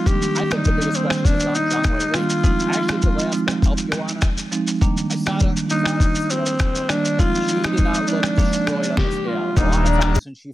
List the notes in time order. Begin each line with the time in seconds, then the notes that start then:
0.06 D#3 G3 A#3 D4 G4, kick, shaker
0.22 shaker
0.35 shaker
0.51 D#3 G3 A#3 D#4 D5, finger snap, cross-stick, shaker
0.64 kick, shaker
0.81 shaker
0.94 D#3 G3 A#3 C4 D4, shaker
1.10 finger snap, cross-stick, shaker
1.25 D4, kick, shaker
1.40 shaker
1.55 D#4, shaker
1.71 shaker
1.84 finger snap, kick, cross-stick, shaker
2.00 shaker
2.14 D#3 G3 A#3 D4 F4, finger snap, cross-stick, shaker
2.30 shaker
2.44 F3 G#3 C4 D#4, kick, shaker
2.59 shaker
2.73 shaker
2.88 F3 G#3 C4 D#4, finger snap, cross-stick, shaker
3.02 kick, shaker
3.19 shaker
3.32 F3 G#3 C4 D#4, shaker
3.48 finger snap, cross-stick, shaker
3.62 kick, shaker
3.77 shaker
3.92 finger snap, cross-stick, shaker
4.08 shaker
4.22 finger snap, kick, cross-stick, shaker
4.38 shaker
4.51 F3 G#3 C4 D#4, shaker
4.67 shaker
4.81 D#3 G3 A#3 D4, kick, shaker
4.97 shaker
5.10 shaker
5.26 D#3 G3 A#3 D4, finger snap, cross-stick, shaker
5.40 kick, shaker
5.57 shaker
5.70 D#3 G3 A#3 D4 D#4, shaker
5.85 finger snap, cross-stick, shaker
6.00 kick, shaker
6.15 shaker
6.30 C4, shaker
6.46 shaker
6.59 finger snap, kick, cross-stick, shaker
6.75 shaker
6.89 D#3 G3 A#3 D4, finger snap, cross-stick, shaker
7.05 shaker
7.19 F3 G#3 C4 D#4 F4, kick, shaker
7.35 shaker
7.48 shaker
7.64 F3 G#3 C4 D#4, finger snap, cross-stick, shaker
7.77 kick, shaker
7.94 shaker
8.07 F3 G#3 C4 D4 D#4, shaker
8.23 finger snap, cross-stick, shaker
8.38 F3 G#3 A#3 D4, kick, shaker
8.53 shaker
8.67 finger snap, cross-stick, shaker
8.83 shaker
8.97 G4, kick, snare
9.28 F4
9.56 D#1 D#3 G3 A#3 D4 D#4 G4 A#4 D5 A#5 D6, kick, low conga, shaker
9.72 shaker
9.86 D4, shaker
10.01 D#3 G3 A#3 D4, finger snap, cross-stick, shaker
10.15 kick, shaker